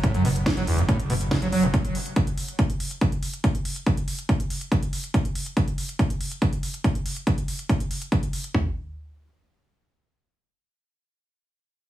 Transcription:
<<
  \new Staff \with { instrumentName = "Acid bass" } { \clef bass \time 4/4 \key fis \minor \tempo 4 = 141 a,16 fis,16 b,16 r8 fis16 e,16 fis,16 a,16 r16 b,16 r16 cis16 fis16 fis16 fis,16 | r1 | r1 | r1 |
r1 | r1 | r1 | }
  \new Staff \with { instrumentName = "Sub bass" } { \clef bass \time 4/4 \key fis \minor r16 fis,,16 fis,,16 fis,,16 r16 fis,,16 fis,,16 fis,,16 r16 fis,,16 fis,,16 fis,,16 r16 fis,,16 fis,,16 fis,,16 | r1 | r1 | r1 |
r1 | r1 | r1 | }
  \new DrumStaff \with { instrumentName = "Drums" } \drummode { \time 4/4 <hh bd>16 hh16 hho16 hh16 <hh bd sn>16 hh16 hho16 hh16 <hh bd>16 hh16 hho16 hh16 <hh bd sn>16 hh16 hho16 hh16 | <hh bd>16 hh16 hho16 hh16 <hh bd>16 hh16 hho16 hh16 <hh bd>16 hh16 hho16 hh16 <hh bd>16 hh16 hho16 hh16 | <hh bd>16 hh16 hho16 hh16 <hh bd>16 hh16 hho16 hh16 <hh bd>16 hh16 hho16 hh16 <hh bd>16 hh16 hho16 hh16 | <hh bd>16 hh16 hho16 hh16 <hh bd>16 hh16 hho16 hh16 <hh bd>16 hh16 hho16 hh16 <hh bd>16 hh16 hho16 hh16 |
<hh bd>16 hh16 hho16 hh16 <hh bd>16 hh16 hho16 hh16 <hh bd>16 hh16 hho16 hh16 <hh bd>16 hh16 hho16 hh16 | <bd tomfh>4 r4 r4 r4 | r4 r4 r4 r4 | }
>>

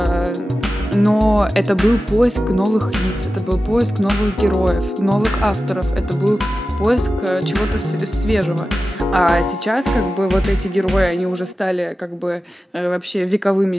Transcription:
<<
  \new Staff \with { instrumentName = "Tine electric piano" } { \time 4/4 \key gis \dorian \tempo 4 = 104 << { r1 | r1 | r2. b''4 | r1 |
r1 | } \\ { <cis' dis' fis' ais'>2.~ <cis' dis' fis' ais'>8 r8 | <b dis' fis' ais'>2.~ <b dis' fis' ais'>8 <b dis' e' eis' gis'>8~ | <b dis' e' eis' gis'>2.~ <b dis' e' eis' gis'>8 r8 | <cis' eis' fis' gis'>2.~ <cis' eis' fis' gis'>8 <cis' eis' gis' ais'>8 |
<cis' eis' ais'>8 r8 <cis' eis' ais'>8 r2 r8 | } >> }
  \new Staff \with { instrumentName = "String machine" } { \time 4/4 \key gis \dorian << { dis'1 | fis'2.~ fis'8 eis''8~ | eis''1~ | eis''2.~ eis''8 fis'8~ |
fis'1 | } \\ { <cis ais>1 | <b, gis>2.~ <b, gis>8 <cis b>8~ | <cis b>1 | <fis gis>2.~ <fis gis>8 <ais eis'>8~ |
<ais eis'>1 | } >> }
  \new Staff \with { instrumentName = "Analog synth bass" } { \clef bass \time 4/4 \key gis \dorian b,,8 r16 b,16 r16 b,,16 b,8 r16 b,,16 b,8 r8 g,,8 | gis,,8 r16 gis,16 r16 gis,,16 gis,8 r16 gis,,16 gis,8 r8 cis,8~ | cis,8 r16 cis16 r16 cis,16 cis8 r16 cis,16 cis8 r8 d,8 | dis,8 r16 dis16 r16 dis,16 dis8 r16 dis,16 dis8 r8 fis,,8 |
fis,,8 r8 fis,,8 r16 fis,,16 fis,,8 r16 fis,,8 r8. | }
  \new DrumStaff \with { instrumentName = "Drums" } \drummode { \time 4/4 <hh bd>8 hh16 hh16 <hc hh bd sn>16 hh16 hh16 hh16 <hh bd>16 hh16 hh16 hh16 <hc hh bd sn>16 hh16 hho16 hh16 | <hh bd>8 hh16 hh16 <hc hh bd sn>8 hh16 hh16 <hh bd>8 hh16 hh16 <hc hh bd sn>8 hh16 hh16 | <hh bd>8 hh16 hh16 <hc hh bd sn>8 hh16 hh16 <hh bd>8 hh16 hh16 <hc hh bd sn>8 hh16 hh16 | <hh bd>8 hh16 hh16 <hc hh bd sn>8 hh16 hh16 <hh bd>8 hh16 hh16 <hc hh bd sn>8 hh16 hh16 |
<cymc bd sn>4 <bd sn>8. <bd sn>16 <bd sn>8. <cymc bd sn>16 r4 | }
>>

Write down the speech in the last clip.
Но это был поиск новых лиц, это был поиск новых героев, новых авторов, это был поиск э, чего-то свежего. А сейчас как бы вот эти герои, они уже стали как бы э, вообще вековыми